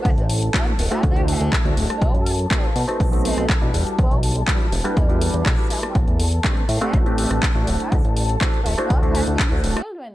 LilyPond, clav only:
\new Staff \with { instrumentName = "Clav" } { \time 4/4 \key d \mixolydian \tempo 4 = 122 <a d' e' fis' c''>4 <a d' e' fis' c''>8 r16 <a d' e' fis' c''>8 <a d' e' fis' c''>4 <a d' e' fis' c''>8. | r4 <a c' dis' fis' b'>8 r16 <a c' dis' fis' b'>8 <a c' dis' fis' b'>4 <g d' e' fis' b'>8.~ | <g d' e' fis' b'>4 <g d' e' fis' b'>8 r16 <g d' e' fis' b'>8 <g d' e' fis' b'>4 <g d' e' fis' b'>8. | r4 <a c' d' g' b'>8 r16 <a c' d' g' b'>8 <a c' d' g' b'>4 <a d' e' fis' c''>8.~ |
<a d' e' fis' c''>4 <a d' e' fis' c''>8 r16 <a d' e' fis' c''>8 <a d' e' fis' c''>4 <a d' e' fis' c''>8. | }